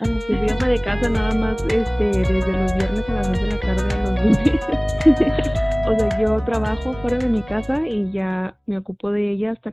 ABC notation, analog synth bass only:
X:1
M:4/4
L:1/16
Q:"Swing 16ths" 1/4=109
K:B
V:1 name="Analog synth bass" clef=bass
B,,, z F,,,4 F,,,4- F,,, F,,, z B,,, z B,,,- | B,,,2 F,,,4 F,,,4 B,,,4- B,,, F,,, | C,, z G,,,4 G,,,4- G,,, B,,, z C,, z C,,- | C,,2 G,,,4 G,,,4 C,,4- C,, G,,, |]